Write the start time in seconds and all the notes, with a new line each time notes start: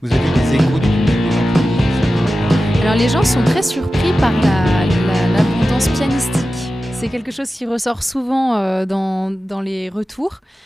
0.11 F1 F2 C3 F3 C4 F4 A4, kick, closed hi-hat
0.25 snare
0.33 D#2 D#3 A#3 D#4, kick, closed hi-hat
0.57 F1 F2 C3, snare, closed hi-hat, tambourine
0.82 G#1 G#2 D#3 G#3, kick, closed hi-hat
1.06 A#1 A#2 F3 A#3 A#4, kick, closed hi-hat
1.31 closed hi-hat
1.55 snare, closed hi-hat, tambourine
1.78 C2 C3 G3 C4 A4, kick, closed hi-hat
2.01 A#1 A#2 F3 A#3, kick, closed hi-hat
2.15 snare
2.26 G#1 G#2 D#3 G#3 D#4 G#4, closed hi-hat
2.50 snare, closed hi-hat, tambourine
2.73 A#1 A#2 F3 A#3 F4 A#4, kick, closed hi-hat
2.99 closed hi-hat
3.21 B1 B2 F#3 B3 C4 A4, kick, closed hi-hat
3.46 snare, closed hi-hat, tambourine
3.70 closed hi-hat
3.93 F1 F2 C3 F3, kick, closed hi-hat
4.18 D#2 D#3 A#3 D#4, kick, closed hi-hat
4.41 F1 F2 C3, snare, closed hi-hat, tambourine
4.65 G#1 G#2 D#3 G#3, kick, closed hi-hat
4.88 A#1 A#2 F3 A#3 A#4, kick, closed hi-hat
5.15 closed hi-hat
5.37 snare, closed hi-hat, tambourine
5.60 C2 C3 G3 C4 A4, kick, closed hi-hat
5.84 D#2 D#3 A#3 D#4, kick, closed hi-hat
6.08 B1 B2 F#3 B3 F#4 B4, closed hi-hat
6.33 snare, closed hi-hat, tambourine
6.59 closed hi-hat
6.83 closed hi-hat
7.04 D#2 D#3 A#3 C4 D#4 F4 A4, kick, closed hi-hat
7.28 G#1 G#2 D#3 G#3 D#4 G#4, snare, tambourine
7.55 mid tom
7.66 floor tom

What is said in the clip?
Vous avez eu des échos du public, des gens qui vous disent mais c'est incroyable. Alors les gens sont très surpris par l'abondance la, pianistique c'est quelque chose qui ressort souvent euh, dans, dans, les retours,